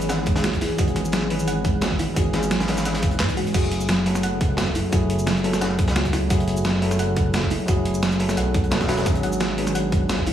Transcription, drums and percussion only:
0.02 closed hi-hat, shaker
0.09 snare, closed hi-hat, shaker
0.19 snare
0.26 kick, closed hi-hat
0.36 snare, closed hi-hat
0.44 snare, closed hi-hat, shaker
0.53 kick, closed hi-hat
0.61 snare, closed hi-hat, open hi-hat, shaker
0.78 kick, closed hi-hat, shaker
0.87 closed hi-hat
0.96 snare, closed hi-hat
1.05 shaker
1.12 snare, closed hi-hat, shaker
1.22 snare
1.30 closed hi-hat, open hi-hat
1.39 shaker
1.48 closed hi-hat, shaker
1.64 kick, closed hi-hat
1.81 snare, closed hi-hat, shaker
1.91 kick, snare
1.99 closed hi-hat, open hi-hat, shaker
2.16 kick, closed hi-hat, shaker
2.33 snare, closed hi-hat
2.43 closed hi-hat, shaker
2.51 snare, closed hi-hat, shaker
2.60 snare, closed hi-hat, shaker
2.68 snare, closed hi-hat, open hi-hat
2.77 snare, closed hi-hat, shaker
2.85 snare, closed hi-hat, shaker
2.93 snare, closed hi-hat
3.02 kick, closed hi-hat, shaker
3.11 closed hi-hat
3.20 snare, clap, closed hi-hat, shaker
3.28 kick, closed hi-hat, shaker
3.37 closed hi-hat, open hi-hat, shaker
3.47 closed hi-hat
3.54 kick, closed hi-hat, crash, shaker
3.64 closed hi-hat
3.72 closed hi-hat
3.81 shaker
3.89 snare, closed hi-hat, shaker
4.06 closed hi-hat, open hi-hat
4.15 snare, shaker
4.23 closed hi-hat, shaker
4.41 kick, closed hi-hat
4.57 snare, closed hi-hat, shaker
4.67 kick, snare
4.75 closed hi-hat, open hi-hat, shaker
4.93 kick, closed hi-hat, shaker
5.10 closed hi-hat
5.19 shaker
5.27 snare, closed hi-hat, shaker
5.37 closed hi-hat
5.44 closed hi-hat, open hi-hat
5.53 snare, closed hi-hat, shaker
5.61 snare, closed hi-hat, shaker
5.70 snare
5.79 kick, closed hi-hat
5.88 snare, closed hi-hat
5.96 snare, closed hi-hat, shaker
6.05 kick, closed hi-hat
6.13 snare, closed hi-hat, open hi-hat, shaker
6.30 kick, closed hi-hat, shaker
6.40 closed hi-hat
6.48 closed hi-hat
6.57 shaker
6.65 snare, closed hi-hat, shaker
6.82 closed hi-hat, open hi-hat
6.91 snare, shaker
6.99 closed hi-hat, shaker
7.16 kick, closed hi-hat
7.34 snare, closed hi-hat, shaker
7.43 kick, snare
7.50 closed hi-hat, open hi-hat, shaker
7.68 kick, closed hi-hat, shaker
7.85 closed hi-hat
7.94 shaker
8.03 snare, closed hi-hat, shaker
8.12 closed hi-hat, shaker
8.20 closed hi-hat, open hi-hat
8.29 snare, closed hi-hat, shaker
8.37 closed hi-hat, shaker
8.54 kick, closed hi-hat
8.64 closed hi-hat
8.71 snare, closed hi-hat, shaker
8.81 kick, snare, closed hi-hat
8.88 snare, closed hi-hat, open hi-hat, shaker
8.97 snare, closed hi-hat
9.06 kick, closed hi-hat, shaker
9.15 closed hi-hat
9.23 closed hi-hat
9.33 shaker
9.40 snare, closed hi-hat, shaker
9.58 closed hi-hat, open hi-hat
9.67 snare, shaker
9.75 closed hi-hat, shaker
9.92 kick, closed hi-hat
10.09 snare, closed hi-hat, shaker
10.19 kick, snare
10.26 closed hi-hat, open hi-hat, shaker

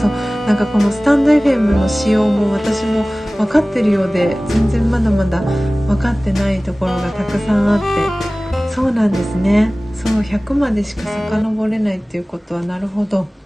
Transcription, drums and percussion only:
0.79 brush sweep, snare, hi-hat pedal
1.72 brush sweep
2.64 brush sweep, snare, hi-hat pedal
3.26 snare
3.57 brush sweep
4.49 brush sweep, snare, hi-hat pedal
5.42 brush sweep
6.35 brush sweep, snare, hi-hat pedal
6.97 snare
7.28 brush sweep, snare
8.20 brush sweep, snare, hi-hat pedal
9.13 brush sweep, snare
10.05 brush sweep, snare, hi-hat pedal
10.97 brush sweep, snare

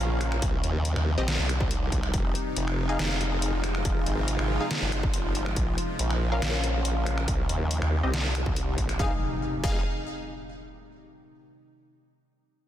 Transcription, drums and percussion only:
0.21 finger snap, closed hi-hat
0.32 finger snap
0.42 kick, closed hi-hat
0.64 closed hi-hat
0.85 closed hi-hat
0.96 finger snap
1.28 snare, closed hi-hat
1.49 finger snap, closed hi-hat
1.61 kick
1.71 closed hi-hat
1.92 kick, closed hi-hat
2.03 finger snap
2.14 kick, closed hi-hat
2.35 closed hi-hat
2.56 closed hi-hat
2.68 finger snap
2.99 snare, closed hi-hat
3.21 closed hi-hat
3.42 closed hi-hat
3.64 finger snap, closed hi-hat
3.75 finger snap
3.85 kick, closed hi-hat
4.06 closed hi-hat
4.28 closed hi-hat
4.39 finger snap
4.71 snare, closed hi-hat
4.92 finger snap, closed hi-hat
5.03 kick
5.14 closed hi-hat
5.35 closed hi-hat
5.46 finger snap
5.56 kick, closed hi-hat
5.78 closed hi-hat
5.99 closed hi-hat
6.11 finger snap
6.42 snare, closed hi-hat
6.64 closed hi-hat
6.85 closed hi-hat
7.06 finger snap, closed hi-hat
7.18 finger snap
7.28 kick, closed hi-hat
7.49 closed hi-hat
7.71 closed hi-hat
7.82 finger snap
8.14 snare, closed hi-hat
8.35 finger snap, closed hi-hat
8.46 kick
8.56 closed hi-hat
8.78 kick, closed hi-hat
8.89 finger snap, closed hi-hat
8.99 kick
9.64 kick

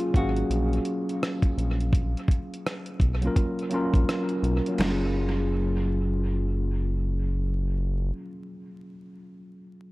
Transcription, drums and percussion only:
0.00 closed hi-hat
0.14 kick, closed hi-hat
0.36 closed hi-hat
0.51 closed hi-hat
0.73 closed hi-hat
0.85 closed hi-hat
1.09 closed hi-hat
1.23 cross-stick, closed hi-hat
1.42 kick, closed hi-hat
1.59 closed hi-hat
1.81 closed hi-hat
1.93 kick, closed hi-hat
2.17 closed hi-hat
2.28 kick, closed hi-hat
2.54 closed hi-hat
2.67 cross-stick, closed hi-hat
2.86 closed hi-hat
3.00 kick, closed hi-hat
3.22 closed hi-hat
3.36 kick, closed hi-hat
3.59 closed hi-hat
3.71 closed hi-hat
3.94 kick, closed hi-hat
4.09 cross-stick, closed hi-hat
4.29 closed hi-hat
4.44 closed hi-hat
4.66 closed hi-hat
4.78 snare, crash

